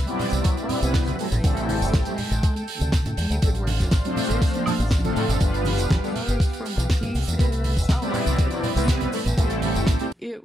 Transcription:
Already playing: B4 E5
0.07 G3 B3 C4 E4 D5, closed hi-hat, tambourine
0.19 open hi-hat, low conga, maracas
0.33 C2, closed hi-hat, tambourine, high conga, maracas
0.44 kick, closed hi-hat, tambourine, maracas
0.57 closed hi-hat, tambourine
0.69 open hi-hat, low conga, maracas
0.82 C2 G3 B3 C4 E4 B4, closed hi-hat, tambourine, maracas
0.94 kick, snare, closed hi-hat, tambourine, maracas
1.07 closed hi-hat, tambourine, high conga
1.19 G3 A3 C4 E4 A4 G5, open hi-hat, maracas
1.32 A1, closed hi-hat, tambourine, low conga, maracas
1.43 A1 G3 A3 C4 E4 A4, kick, closed hi-hat, tambourine, maracas
1.57 closed hi-hat, tambourine
1.69 open hi-hat, high conga, maracas
1.82 G1, closed hi-hat, tambourine, maracas
1.94 A1, kick, snare, closed hi-hat, tambourine, maracas
2.05 G3 A3 C4 E4 G4, closed hi-hat, tambourine
2.18 open hi-hat, low conga, maracas
2.31 A1, closed hi-hat, tambourine, high conga, maracas
2.43 kick, closed hi-hat, tambourine, maracas
2.56 closed hi-hat, tambourine
2.68 open hi-hat, maracas
2.80 D2, closed hi-hat, tambourine, maracas
2.92 kick, snare, closed hi-hat, tambourine, maracas
3.06 A2, closed hi-hat, tambourine, high conga
3.17 E2, open hi-hat, maracas
3.30 D2, closed hi-hat, tambourine, maracas
3.42 A1 F3 A3 C4 D4 A4 C5 F5, kick, closed hi-hat, tambourine, maracas
3.55 closed hi-hat, tambourine
3.67 open hi-hat, high conga, maracas
3.79 G1, kick, snare, closed hi-hat, tambourine, maracas
3.91 A1, kick, snare, closed hi-hat, tambourine, maracas
4.04 F3 A3 C4 D4 C5, closed hi-hat, tambourine
4.16 open hi-hat, low conga, maracas
4.30 A1, closed hi-hat, tambourine, high conga, maracas
4.42 kick, closed hi-hat, tambourine, maracas
4.54 closed hi-hat, tambourine
4.66 F3 A3 C4 D4 A4, open hi-hat, low conga, high woodblock, maracas
4.79 A1, closed hi-hat, tambourine, maracas
4.91 kick, snare, closed hi-hat, tambourine, maracas
5.04 F3 A3 C4 D4 A4, closed hi-hat, tambourine, high conga
5.16 A2, open hi-hat, maracas
5.29 G1, closed hi-hat, tambourine, low conga, maracas
5.40 G1 G3 B3 D4 F4 G4 B4, kick, closed hi-hat, tambourine, maracas
5.54 closed hi-hat, tambourine
5.65 open hi-hat, high conga, maracas
5.79 F1, closed hi-hat, tambourine, maracas
5.91 G1, kick, snare, closed hi-hat, maracas
6.03 G3 B3 D4 F4 A4, closed hi-hat, tambourine
6.16 open hi-hat, low conga, maracas
6.28 G1, closed hi-hat, tambourine, high conga, maracas
6.40 kick, closed hi-hat, tambourine, maracas
6.53 closed hi-hat, tambourine
6.66 open hi-hat, maracas
6.77 B1, closed hi-hat, tambourine, maracas
6.90 kick, snare, closed hi-hat, tambourine, maracas
7.02 G2, closed hi-hat, tambourine, high conga
7.15 C2 B4 E5, open hi-hat, maracas
7.27 E2, closed hi-hat, tambourine, maracas
7.39 C2 G3 B3 C4 E4 B4, kick, closed hi-hat, tambourine, maracas
7.52 closed hi-hat, tambourine
7.64 open hi-hat, high conga, maracas
7.77 G1, kick, closed hi-hat, tambourine, maracas
7.89 C2, kick, snare, closed hi-hat, tambourine, maracas
8.01 G3 B3 C4 E4 D5, closed hi-hat, tambourine
8.14 open hi-hat, low conga, maracas
8.26 C2, closed hi-hat, tambourine, high conga, maracas
8.39 kick, closed hi-hat, tambourine, maracas
8.51 closed hi-hat, tambourine
8.63 open hi-hat, low conga, maracas
8.76 C2 G3 B3 C4 E4 B4, closed hi-hat, tambourine, maracas
8.88 kick, snare, closed hi-hat, tambourine, maracas
9.00 closed hi-hat, tambourine, high conga
9.12 G3 A3 C4 E4 A4 G5, open hi-hat, maracas
9.25 A1, closed hi-hat, tambourine, low conga, maracas
9.37 A1 G3 A3 C4 E4 A4, kick, closed hi-hat, tambourine, maracas
9.50 closed hi-hat, tambourine
9.62 open hi-hat, high conga, maracas
9.75 G1, closed hi-hat, tambourine, maracas
9.87 A1, kick, snare, closed hi-hat, tambourine, maracas
9.99 G3 A3 C4 E4 G4, closed hi-hat, tambourine

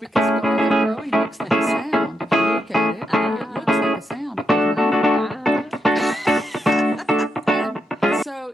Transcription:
0.16 A3 C#4 E4 G#4
0.43 A3 C#4 E4 G#4
0.58 A3 C#4 E4 G#4
0.70 A3 C#4 E4 G#4
0.85 muted clean electric guitar stroke
0.97 muted clean electric guitar stroke
1.13 A3 C#4 E4 G#4
1.25 muted clean electric guitar stroke
1.40 muted clean electric guitar stroke
1.51 A3 C#4 E4 G#4
1.67 A3 C#4 E4 G#4
1.78 muted clean electric guitar stroke
1.93 A3 C#4 E4 G#4
2.05 muted clean electric guitar stroke
2.21 muted clean electric guitar stroke
2.32 A3 C#4 E4 G#4
2.59 muted clean electric guitar stroke
2.75 A3 C#4 E4 G#4
3.02 muted clean electric guitar stroke
3.13 A3 C#4 E4 G#4
3.29 muted clean electric guitar stroke
3.41 muted clean electric guitar stroke
3.56 muted clean electric guitar stroke
3.67 A3 C#4 E4 G#4
3.82 A3 C#4 E4 G#4
3.95 muted clean electric guitar stroke
4.11 muted clean electric guitar stroke
4.38 muted clean electric guitar stroke
4.49 A3 D4 F#4 A4
4.77 A3 D4 F#4 A4
4.92 A3 D4 F#4 A4
5.03 A3 D4 F#4 A4
5.19 muted clean electric guitar stroke
5.31 muted clean electric guitar stroke
5.46 A3 D4 F#4 A4
5.58 muted clean electric guitar stroke
5.73 muted clean electric guitar stroke
5.85 A3 D4 F#4 A4
6.00 A3 D4 F#4 A4
6.12 muted clean electric guitar stroke
6.27 A3 D4 F#4 A4
6.39 muted clean electric guitar stroke
6.55 muted clean electric guitar stroke
6.66 A3 D4 F#4 A4
6.94 muted clean electric guitar stroke
7.09 A3 D4 F#4 A4
7.36 muted clean electric guitar stroke
7.47 A3 D4 F#4 A4
7.63 muted clean electric guitar stroke
7.75 muted clean electric guitar stroke
7.91 muted clean electric guitar stroke
8.03 A3 D4 F#4 A4
8.18 A3 D4 F#4 A4

